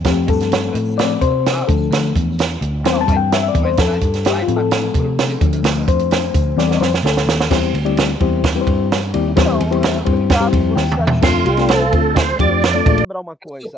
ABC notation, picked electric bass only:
X:1
M:4/4
L:1/8
Q:1/4=129
K:F
V:1 name="Picked electric bass" clef=bass
F,, G,,2 A,,2 C,2 D,, | D,, E,,2 D,, E,, G,,2 E,, | F,, G,,2 A,,2 C,2 D,, | D,, F,,2 D,, E,, F,, D,, _E,, |
E,, D,,2 E,,2 G,,2 _E,, | E,, E,,2 G,,2 F,, _E,, =E,, | F,, C,,2 D,,2 F,,2 B,,, |]